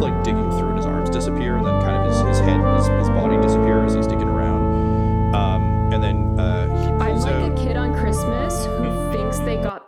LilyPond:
<<
  \new Staff \with { instrumentName = "Pipe organ" } { \time 4/4 \key d \minor \tempo 4 = 74 a'2 d''8. c''16 bes'16 d''16 c''16 bes'16 | a'2.~ a'8 r8 | a'2 d''2 | }
  \new Staff \with { instrumentName = "Pipe organ" } { \time 4/4 \key d \minor << { f,16 a16 f16 a16 d'16 c'16 d'16 a16 g,16 g'16 bes16 g16 d'16 c'16 d'16 bes16 | <a, a cis'>4 e,4 a,,2 | d,16 f'16 a16 f16 d'16 c'16 d'16 a16 f,16 f'16 a16 f16 d'16 c'16 d'16 a16 | } \\ { f,,2 g,,2 | a,,4 e,,2. | d,,2 f,,2 | } >> }
>>